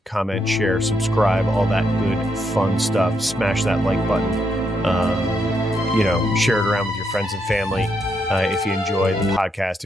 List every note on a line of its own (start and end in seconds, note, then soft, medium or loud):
0.32 4.22 A2 soft
0.32 4.22 C4 soft
0.32 4.23 E4 soft
0.37 3.26 A1 soft
0.37 3.26 A2 soft
0.37 0.63 A3 soft
0.37 3.26 C4 soft
0.37 4.27 E5 soft
0.37 3.25 E5 soft
0.65 0.90 C4 soft
0.90 1.15 E4 soft
1.15 1.39 A4 soft
1.38 1.63 E4 soft
1.62 1.87 C4 soft
1.86 2.11 A3 soft
2.08 2.34 C4 soft
2.33 2.58 E4 soft
2.58 2.82 A4 soft
2.83 3.07 E4 soft
3.07 3.30 C4 soft
3.29 6.05 A1 soft
3.29 6.04 A2 soft
3.29 3.52 A3 soft
3.29 6.05 C4 soft
3.29 4.72 E5 soft
3.54 3.78 C4 soft
3.80 4.03 E4 soft
4.01 4.26 A4 soft
4.26 4.51 E4 soft
4.50 4.75 C4 soft
4.75 5.00 A3 soft
4.75 5.74 E5 medium
4.75 5.74 E5 soft
4.99 5.25 C4 soft
5.25 5.51 E4 soft
5.50 5.77 A4 soft
5.75 6.03 E4 soft
5.75 6.28 C6 soft
5.75 6.29 C6 medium
6.03 6.28 C4 soft
6.11 9.12 A2 soft
6.16 9.15 C4 soft
6.16 9.17 E4 soft
6.25 7.56 A1 soft
6.25 7.56 A2 soft
6.25 9.19 E5 soft
6.25 7.24 B5 soft
6.29 7.24 B5 medium
7.25 7.74 A5 soft
7.25 7.75 A5 soft
7.73 8.99 A1 soft
7.73 8.98 A2 soft
7.73 9.13 A4 soft
7.73 8.69 G5 soft
7.73 8.70 G5 medium
8.68 9.16 F5 soft
9.00 9.37 G2 soft
9.04 9.37 D4 soft
9.09 9.37 G4 soft
9.13 9.37 G2 soft
9.13 9.37 B4 soft
9.13 9.37 E5 soft
9.13 9.37 E5 medium
9.18 9.37 G1 soft
9.18 9.37 B4 soft